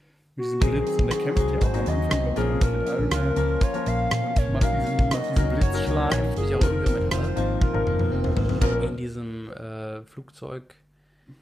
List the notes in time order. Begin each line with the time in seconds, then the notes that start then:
0.39 F#4
0.61 A#1 D#3 F#3 C4 D#4 G#4, kick, closed hi-hat
0.87 C4, closed hi-hat
0.99 A#1, kick
1.11 F#4 G#4, cross-stick, closed hi-hat
1.36 C2 F#3 G#3 C4 D#4 G#4, kick, closed hi-hat
1.61 G#1 F#4 C5, kick, closed hi-hat
1.74 F#3 C4 D#4 G#4, closed hi-hat
1.86 D#2 G#3 D#5, closed hi-hat
2.11 C2 C4, cross-stick, closed hi-hat
2.36 A#1 F3 A#3 C#4 G#4 A#4, closed hi-hat
2.61 A#1 F3 A#4, kick, closed hi-hat
2.87 C#4, closed hi-hat
2.99 A#1
3.11 C#2 F4 A#4, cross-stick, closed hi-hat
3.36 C#2 F3 A#3 C#4 A#4, closed hi-hat
3.61 F4 C#5, kick, closed hi-hat
3.74 F3 A#3 C#4 A#4, closed hi-hat
3.86 A#1 A#3 F5, closed hi-hat
4.11 A#2 C#4, cross-stick, closed hi-hat
4.36 A#1 A#3 C#5, kick, closed hi-hat
4.49 G#1
4.61 A#1 F#3 A#3 C#4 D#4 A#4 F5, kick, closed hi-hat
4.87 C#4, closed hi-hat
4.99 A#1, kick
5.11 F#4 D#5, cross-stick, closed hi-hat
5.24 closed hi-hat
5.36 C#2 F#3 A#3 C#4 D#4 A#4, kick, closed hi-hat
5.61 F#1 F#4 C#5, kick, closed hi-hat
5.73 F#3 C#4 D#4 A#4
5.87 C#2 A#3 C#5, closed hi-hat
6.11 A#1 C#4, cross-stick, closed hi-hat
6.36 F#1 A#3 G#4, closed hi-hat
6.61 F1 D#3 F3 C4 D#4 A#4, kick, closed hi-hat
6.86 C4, kick, closed hi-hat
6.99 F1
7.11 F1 F4 C5, cross-stick, closed hi-hat
7.24 closed hi-hat
7.36 G#1 F3 A#3 C4 D#4 F4, closed hi-hat
7.61 F4 A#4, kick, high tom
7.73 G#1 F3 C4 D#4 A#4, high tom
7.86 F1 A#3, mid tom
7.99 F2, mid tom
8.11 F1 C4
8.24 mid tom
8.37 G#1 A#3, floor tom
8.49 floor tom
8.61 A#1 F3 A#3 C#4 F4 A#4, kick, crash